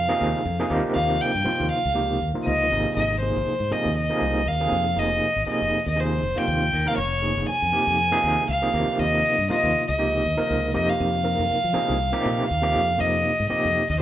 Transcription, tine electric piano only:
0.09 C3 F3 A#3 D#4 G#4
0.59 C3 F3 A#3 D#4 G#4
0.70 C3 F3 A#3 D#4 G4
1.44 C3 F3 A#3 D#4 F4
1.94 C3 F3 A#3 D#4 G4
2.34 C3 F3 A#3 D#4 F4
2.71 C3 F3 A#3 D#4 G#4
3.21 C3 F3 A#3 D#4 G#4
3.71 C3 F3 A#3 D#4 G#4
4.09 C3 F3 A#3 D#4 G#4
4.60 C3 F3 A#3 D#4 G#4
4.96 C3 F3 A#3 D#4 G#4
5.46 C3 F3 A#3 D#4 G#4
5.96 C3 F3 A#3 D#4 G#4
6.35 C3 F3 A#3 D#4 F4
6.85 C3 F3 A#3 D#4 A#4
7.21 C3 F3 A#3 D#4 G#4
7.72 C3 F3 A#3 D#4 G4
8.11 C3 F3 A#3 D#4 G#4
8.62 C3 F3 A#3 D#4 G#4
8.73 C3 F3 A#3 D#4 G4
9.49 C3 F3 A#3 D#4 F4
9.98 C3 F3 A#3 D#4 G4
10.37 C3 F3 A#3 D#4 A#4
10.74 C3 F3 A#3 D#4 G4
11.24 C3 F3 A#3 D#4 A#4
11.73 C3 F3 A#3 D#4 G#4
12.13 C3 F3 A#3 D#4 G4
12.62 C3 F3 A#3 D#4 G4
12.98 C3 F3 A#3 D#4 G4
13.49 C3 F3 A#3 D#4 G4

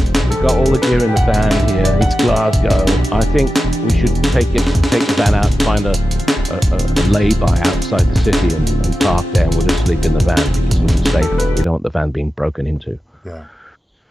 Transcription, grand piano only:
0.30 A4
0.82 B4
1.09 G5
1.16 F#5
1.50 E5
1.84 D5
2.01 F#5
2.35 E5
11.21 A4
11.38 B4

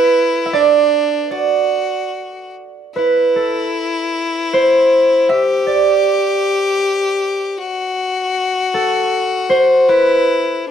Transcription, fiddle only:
Already playing: E4
0.55 D4
1.32 F#4
2.94 E4
5.30 G4
7.58 F#4
9.88 E4

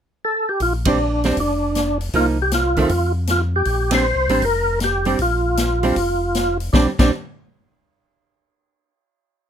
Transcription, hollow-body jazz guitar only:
0.86 G3 C4 D4
1.25 G3 C4 D4
2.14 F3 A#3 D#4
2.77 D#3 A3 C4
3.91 G3 C4 D4
4.30 G3 C4 D4
5.06 G3 C4 D4
5.83 G3 C4 D4
6.74 G3 C4 D4
6.99 G3 C4 D4

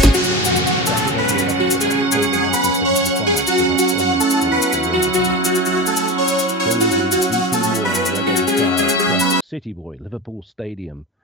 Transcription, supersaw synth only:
0.14 F#4
0.45 F#4
0.66 F#4
0.87 A4
1.18 B4
1.60 F#4
1.80 G#4
2.12 G#4
2.32 G#4
2.53 B4
2.85 C#5
3.26 G#4
3.47 F#4
3.78 F#4
3.99 F#4
4.20 A4
4.51 B4
4.93 F#4
5.14 F#4
5.45 F#4
5.66 F#4
5.87 A4
6.18 C#5
6.60 C#5
6.80 F#4
7.12 F#4
7.32 F#4
7.53 A4
7.85 B4
8.26 F#4
8.47 G#4
8.78 G#4
8.99 G#4
9.20 B4

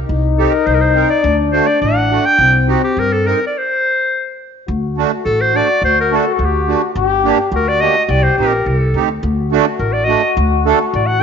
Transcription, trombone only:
0.07 D#4
1.23 D4
2.40 C4
4.68 F#4
6.95 G4
7.53 F#4
8.10 G4
9.24 F#4

